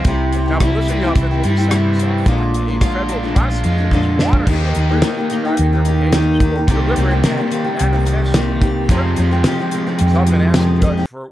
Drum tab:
CC |----------------|----------------|x---------------|----------------|
HH |x-x-x-x-x-x-x-x-|x-x-x-x-x-x-----|--x-x-x-x-x-x-x-|x-x-x-x-x-x-x-x-|
SD |----r-------r---|----r---------o-|----o-------o---|----o-------o---|
BD |o---o---o-------|o---o---o---o--o|o-------------o-|o-------------o-|

CC |----------------|
HH |x-x-x-x-x-x-x-x-|
SD |----o-------o---|
BD |o-------------o-|